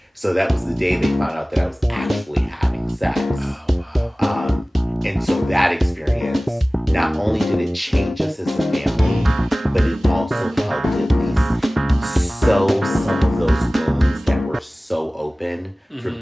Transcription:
0.50 A#1, kick, closed hi-hat
0.76 closed hi-hat
0.90 A#1
1.02 C#2 G#3 C#4 F4 A#4, snare, closed hi-hat
1.29 closed hi-hat
1.55 F2, kick, closed hi-hat
1.82 A#2, kick, closed hi-hat
1.96 G#3 C#4 F4 A#4
2.09 G#2, snare, closed hi-hat
2.36 A1, kick, closed hi-hat
2.63 A#1, kick, closed hi-hat
2.89 closed hi-hat
3.03 A#1
3.15 G#3 C#4 F4 A#4, muted slap bass stroke, snare, closed hi-hat
3.30 C#2
3.42 closed hi-hat
3.68 F2, kick, closed hi-hat
3.95 A#2, kick, closed hi-hat
4.21 G#2 G#3 C#4 F4 A#4, snare, closed hi-hat
4.35 G#3 C#4 F4 A#4
4.49 A1, kick, closed hi-hat
4.75 A#1, kick, closed hi-hat
5.01 closed hi-hat
5.15 A#1
5.27 G#3 C#4 F4 A#4, muted slap bass stroke, snare, closed hi-hat
5.42 C#2
5.54 closed hi-hat
5.80 F2, kick, closed hi-hat
6.07 A#2, kick, closed hi-hat
6.21 G#3 C#4 F4 A#4
6.34 muted slap bass stroke, snare, closed hi-hat
6.47 A#2
6.60 kick, closed hi-hat
6.74 A#1
6.87 D#2, kick, closed hi-hat
7.14 closed hi-hat
7.27 D#2
7.40 G3 C#4 F4 C5, muted slap bass stroke, snare, closed hi-hat
7.53 F2
7.67 closed hi-hat
7.93 G2 G3 C#4 F4 C5, kick, snare
8.19 D#3, snare
8.45 G3 C#4 F4 C5, snare
8.59 D#3 G3 C#4 F4 C5, snare
8.73 snare
8.85 A1, snare
8.98 A#1 A#2 G#3 C#4 F4 A#4, kick, crash
9.12 muted conga
9.25 C#3 G#3 C4, kick, open hi-hat, high conga
9.38 A#1 G#3 C4
9.51 G#3 C4, muted slap bass stroke, snare, clap, closed hi-hat, high conga
9.65 C#2 A#2, muted conga
9.78 G#3 C4, kick, open hi-hat, high conga
9.92 low conga
10.04 F2 A#2 G#3 C#4 F4 A#4, kick, closed hi-hat, muted conga
10.17 muted conga
10.31 A#2 C#3 G#3 C4, open hi-hat
10.44 G#3 C4, high conga
10.56 G#2 A#2, snare, clap, closed hi-hat, muted conga
10.71 C#3 G#3 C4
10.83 A1 G#3 C4 C#4 F4 A#4, open hi-hat, high conga, low conga
10.97 low conga
11.10 A#1 A#2 G#3 C#4 F4 A#4, kick, closed hi-hat
11.24 muted conga
11.36 C#3 G#3 C4, kick, open hi-hat, high conga
11.50 A#1 G#3 C4
11.62 snare, clap, closed hi-hat, high conga
11.76 C#2 C#3 G#3 C4
11.89 A#2, kick, open hi-hat, high conga
12.02 C#3 G#3 C4, low conga
12.15 F2 G#3 C4, kick, closed hi-hat, muted conga
12.29 A#2
12.42 A#2 C#3 G#3 C4 C#4 F4 A#4, kick, open hi-hat
12.56 high conga
12.68 G#2, snare, clap, closed hi-hat
12.81 C#3 G#3 C4 C#4 F4 A#4, muted conga
12.95 A1 A#2, open hi-hat, high conga, low conga
13.08 C#3 G#3 C4 C#4 F4 A#4, low conga
13.21 A#1 A#2 G#3 C#4 F4 A#4, kick, closed hi-hat, muted conga
13.48 C#3 G#3 C4, kick, open hi-hat, high conga
13.61 A#1 G#3 C4
13.74 G#3 C4, muted slap bass stroke, snare, clap, closed hi-hat, muted conga, high conga
13.87 C#2 A#2, muted conga
14.00 G#3 C4, kick, open hi-hat, high conga
14.14 low conga
14.27 F2 A#2 G#3 C#4 F4 A#4, kick, closed hi-hat
14.40 muted conga
14.54 A#2 C#3 G#3 C4, open hi-hat

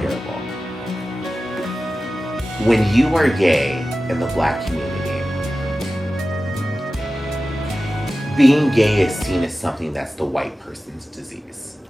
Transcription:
Already playing: A3 C#4 F#4
0.09 B2 F#3 B3 D#4 F#4 B4 D#5
0.49 B3 D#4 F#4
0.86 F#3 B3 D#4 F#4
1.24 B2 F#3 B3 D#4 F#4 C#5
1.63 F#3 B3 D#4 F#4 D#5
2.00 B3 D#4 F#4
2.38 B1 B2 E3 F#3 B3 E4 F#4 B4 E5 F#5, kick, crash
2.77 closed hi-hat
3.14 F#2 F#3 B3 E4 F#4 G#5, closed hi-hat
3.46 G#5
3.52 B2 F#3 B3 E4 F#4 F#5, snare, closed hi-hat
3.91 E5, closed hi-hat
4.28 G#1 E4 F#4, closed hi-hat
4.32 B3
4.67 F#1 F#2 C#3 F#3 A#3 C#4 F#4 A#4 C#5, kick, closed hi-hat
5.05 closed hi-hat
5.42 C#2 F#3 A#3 C#4 F#4, closed hi-hat
5.80 F#2 C#3 F#3 A#3 C#4 F#4 C#5, snare, closed hi-hat
6.11 C#5
6.18 D#5, closed hi-hat
6.54 G#2 A#3 C#4 F#4, closed hi-hat
6.58 F#3
6.93 C#2 C#3 E3 G#3 B3 C#4 E4 G#4 B4 C#5 E5, kick, closed hi-hat
7.32 closed hi-hat
7.69 G#1 E3 B3 C#4 G#4 F#5, closed hi-hat
8.07 C#3 E3 B3 C#4 G#4 G#5, snare, closed hi-hat
8.46 closed hi-hat
8.82 G#1 B3 C#4 G#4, closed hi-hat
8.86 F#5
9.20 C#2 C#3 E3 A3 C#4 E4 A4 C#5 E5, kick, closed hi-hat

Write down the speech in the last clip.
terrible when you are gay in the black community, being gay is seen as something that's the white person's disease.